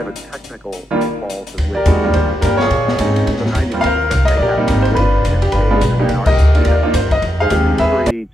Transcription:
0.16 closed hi-hat
0.33 closed hi-hat
0.44 closed hi-hat
0.72 closed hi-hat
0.91 grand piano D#3 G3 A#3 D4 F4
1.01 closed hi-hat
1.30 closed hi-hat
1.47 closed hi-hat
1.58 upright bass D#2, kick, ride
1.75 grand piano G4 A#4 D5
1.86 upright bass E2, grand piano G#3 B3 D#4 F#4, kick, hi-hat pedal, ride
2.04 grand piano G3 A#3 D4 F4
2.14 upright bass D#2, grand piano G4 C5, kick, ride
2.32 muted upright bass stroke
2.41 upright bass G2, grand piano G3 A#3 D4 G4 A#4, kick, hi-hat pedal, ride
2.57 grand piano C#5, snare
2.62 grand piano F4 G#4
2.70 upright bass A#2, kick, ride
2.88 snare
2.98 upright bass G#2, grand piano G#3 C4 C#4 D#4, kick, hi-hat pedal, ride
3.16 ride
3.27 upright bass A2, kick, ride
3.36 snare
3.46 snare
3.55 upright bass E2, kick, hi-hat pedal, ride
3.71 grand piano G3 A#3 C4 F4, ride
3.81 upright bass D#2, grand piano F5, kick, ride
3.86 grand piano A#4 C5
4.11 upright bass C2, kick, hi-hat pedal, ride
4.25 grand piano D#5, ride
4.37 upright bass A#1, grand piano D5, kick
4.42 grand piano G4 A#4
4.57 grand piano G3 A#3 C4 D#4
4.68 upright bass G#1, kick, hi-hat pedal, ride
4.82 grand piano C5, ride
4.95 upright bass G1, grand piano D4 F4 B4, kick, ride
5.25 upright bass F1, kick, hi-hat pedal, ride
5.42 grand piano G4, ride
5.52 upright bass G1, grand piano D4 F4 B4, kick, ride
5.71 grand piano G#3 B3 D4 F4
5.81 upright bass B1, kick, hi-hat pedal, ride
5.99 grand piano A#3 D4 D#4 G4
6.09 upright bass C2, kick, ride
6.26 grand piano G4 A#4 D#5, kick, crash
6.37 upright bass D2, hi-hat pedal
6.55 grand piano A#3 D4 D#4 F4, ride
6.65 upright bass D#2, grand piano F4 A#4 D5, kick, ride
6.83 grand piano A#3 D4 D#4 F4
6.94 upright bass G2, grand piano C5, kick, hi-hat pedal, ride
7.11 grand piano D#5, kick, ride
7.22 upright bass F2, kick, ride
7.40 grand piano G#4 C5 F5
7.50 upright bass D#2, grand piano G#3 C4 D#4 G4, kick, hi-hat pedal, ride
7.78 upright bass E2, grand piano G#4 B4 E5, kick, ride
8.06 upright bass B1, grand piano G#3 C#4 D4 F#4 D5, kick, hi-hat pedal, ride

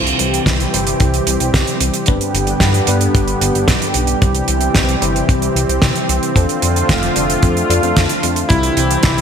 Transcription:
Already playing: analog synth bass C2, tine electric piano C3 C4 E4 G4 C5, analog synth pad E3 G3 C4 G4
0.07 closed hi-hat
0.19 analog synth bass C2, closed hi-hat
0.34 closed hi-hat
0.46 analog synth bass C2, kick, snare, closed hi-hat
0.60 closed hi-hat
0.73 analog synth bass G1, tine electric piano C3 C4 E4 G4 C5, closed hi-hat
0.87 closed hi-hat
1.00 analog synth bass C2, kick, closed hi-hat
1.14 closed hi-hat
1.27 analog synth bass C2, closed hi-hat
1.40 analog synth bass C2, closed hi-hat
1.54 analog synth bass C2, kick, snare, closed hi-hat
1.67 closed hi-hat
1.80 analog synth bass C2, closed hi-hat
1.94 closed hi-hat
2.06 analog synth bass G1, tine electric piano G2 B3 D4 G4 B4, analog synth pad D3 B3 G4, kick, closed hi-hat
2.21 closed hi-hat
2.34 analog synth bass G1, closed hi-hat
2.47 closed hi-hat
2.60 analog synth bass G2, kick, snare, closed hi-hat
2.74 closed hi-hat
2.87 analog synth bass G2, tine electric piano G2 B3 D4 G4 B4, closed hi-hat
3.01 closed hi-hat
3.15 analog synth bass G1, kick, closed hi-hat
3.28 closed hi-hat
3.41 analog synth bass G1, closed hi-hat
3.55 analog synth bass G1, closed hi-hat
3.68 analog synth bass B1, kick, snare, closed hi-hat
3.82 closed hi-hat
3.94 analog synth bass B1, closed hi-hat
4.07 closed hi-hat
4.22 analog synth bass C2, tine electric piano C3 C4 E4 G4 C5, analog synth pad E3 C4, kick, closed hi-hat
4.35 closed hi-hat
4.48 analog synth bass C2, closed hi-hat
4.61 closed hi-hat
4.75 analog synth bass C2, kick, snare, closed hi-hat
4.89 closed hi-hat
5.02 analog synth bass G1, tine electric piano C3 C4 E4 G4 C5, closed hi-hat
5.16 closed hi-hat
5.29 analog synth bass C2, kick, closed hi-hat
5.42 closed hi-hat
5.56 analog synth bass C2, closed hi-hat
5.69 analog synth bass C2, closed hi-hat
5.82 analog synth bass C2, kick, snare, closed hi-hat
5.96 closed hi-hat
6.09 analog synth bass C2, closed hi-hat
6.23 closed hi-hat
6.36 analog synth bass F2, analog synth pad D3 A3 F4, tine electric piano F3 D4 F4 A4 C5, kick, closed hi-hat
6.49 closed hi-hat
6.62 analog synth bass F2, closed hi-hat
6.76 closed hi-hat
6.89 analog synth bass F1, kick, snare, closed hi-hat
7.03 closed hi-hat
7.16 analog synth bass F1, tine electric piano F3 D4 F4 A4 C5, closed hi-hat
7.30 closed hi-hat
7.43 analog synth bass F2, kick, closed hi-hat
7.57 closed hi-hat
7.70 analog synth bass F2, tine electric piano F3 D4 F4 A4 D5, closed hi-hat
7.83 analog synth bass F2, tine electric piano F3 D4 F4 A4 C5, closed hi-hat
7.96 analog synth bass F2, kick, snare, closed hi-hat
8.09 closed hi-hat
8.23 analog synth bass F2, closed hi-hat
8.36 closed hi-hat
8.49 analog synth bass C2, tine electric piano C3 C4 E4 G4 C5, analog synth pad E3 G3 C4 G4, electric grand piano E4, kick, closed hi-hat
8.63 closed hi-hat
8.77 analog synth bass C2, closed hi-hat
8.91 closed hi-hat
9.03 analog synth bass C2, kick, snare, closed hi-hat
9.18 closed hi-hat

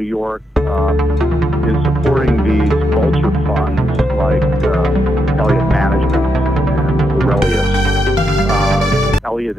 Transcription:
0.56 analog synth bass D2, analog synth pad D3 F3 A3 F4 A4, synth pluck D3, felt piano A4
0.67 synth pluck G3
0.78 synth pluck D3
0.88 synth pluck D3
0.99 synth pluck D3
1.10 synth pluck D3
1.20 synth pluck C3, felt piano F4
1.31 synth pluck E3
1.42 synth pluck D3
1.53 synth pluck G3
1.63 synth pluck D3
1.74 synth pluck D3
1.85 synth pluck D3
1.95 synth pluck D3
2.06 synth pluck C3, felt piano G4
2.17 synth pluck E3
2.28 analog synth bass D2, synth pluck D3
2.38 synth pluck G3
2.49 synth pluck D3
2.60 synth pluck D3
2.70 synth pluck D3, felt piano A4
2.81 synth pluck D3
2.92 synth pluck C3
3.03 synth pluck E3
3.13 synth pluck D3
3.24 synth pluck G3
3.35 synth pluck D3
3.45 synth pluck D3
3.56 synth pluck D3
3.67 synth pluck D3
3.77 synth pluck C3
3.88 synth pluck E3
3.99 analog synth bass C2, synth pluck D3, analog synth pad E3 G3 A#3 C4 G4, felt piano C5
4.10 synth pluck G3
4.20 synth pluck D3
4.31 synth pluck D3
4.42 synth pluck D3
4.52 synth pluck D3
4.63 synth pluck C3, felt piano A4
4.74 synth pluck E3
4.85 synth pluck D3
4.95 synth pluck G3
5.06 synth pluck D3
5.17 synth pluck D3
5.28 synth pluck D3
5.38 synth pluck D3
5.49 synth pluck C3, felt piano E4
5.60 synth pluck E3
5.70 analog synth bass C2, synth pluck D3
5.81 synth pluck G3
5.92 synth pluck D3
6.03 synth pluck D3
6.13 synth pluck D3, felt piano E4
6.24 synth pluck D3
6.35 synth pluck C3
6.46 synth pluck E3
6.56 synth pluck D3
6.67 synth pluck G3
6.78 synth pluck D3
6.88 synth pluck D3
6.99 synth pluck D3
7.10 synth pluck D3
7.21 synth pluck C3
7.31 synth pluck E3
7.42 analog synth bass G1, analog synth pad D3 G4, synth pluck D3, felt piano A#4, supersaw synth G5
7.53 synth pluck G3
7.64 synth pluck D3
7.74 synth pluck D3, supersaw synth G5
7.85 synth pluck D3
7.96 synth pluck D3
8.06 synth pluck C3, felt piano G4
8.17 synth pluck E3, supersaw synth F5
8.28 synth pluck D3
8.38 synth pluck G3
8.49 synth pluck D3, supersaw synth D5
8.60 synth pluck D3
8.71 synth pluck D3
8.81 synth pluck D3, supersaw synth D5
8.92 synth pluck C3, felt piano A4
9.03 synth pluck E3
9.13 analog synth bass G1, synth pluck D3, supersaw synth A5

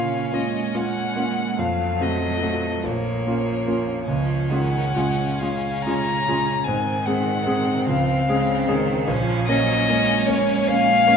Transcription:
Already playing: grand piano A#2 A#3 C#4 F4, cello C#3, violin C#4 F5
0.33 cello G#3, grand piano A#3 C#4 F4, violin D#5
0.75 grand piano A#3 C#4 F4, violin F#5
1.16 grand piano A#3 C#4 F4
1.58 grand piano F2, cello F#3, violin A3 F5
2.00 grand piano A3 C4 F#4, violin D#5
2.42 grand piano A3 C4 F#4
2.84 grand piano A#1, cello F3, violin A#3 C#5
3.26 grand piano A#3 C#4 F4
3.68 grand piano A#3 C#4 F4
4.08 grand piano C#2, cello F3, violin C#4
4.50 cello D#3, grand piano G#3 C#4 F4, violin F#5
4.94 cello C#3, grand piano G#3 C#4 F4
5.40 cello C#3, grand piano G#3 C#4 F4, violin F5
5.83 grand piano G#3 C#4, violin A#5
5.87 grand piano F4
6.28 grand piano G#3 C#4 F4
6.64 grand piano G#2, cello D#3, violin C4 G#5
7.06 grand piano G#3 C4 G#4, violin F#5
7.46 grand piano G#3 C4 G#4
7.87 grand piano C#2, cello F3, violin F5
8.26 cello C#3, grand piano G#3 C#4 G#4
8.68 cello D#3, grand piano G#3 C#4 G#4
9.08 grand piano A#1, cello F3, violin C#4
9.46 cello F#3, grand piano A#3 C#4 C#5, violin D#5
9.89 cello G#3, grand piano A#3 C#4 C#5
10.27 grand piano A#3 C#4 C#5, violin C#5
10.67 grand piano A#3 C#4 C#5, violin F5
11.07 grand piano A#3 C#4 C#5

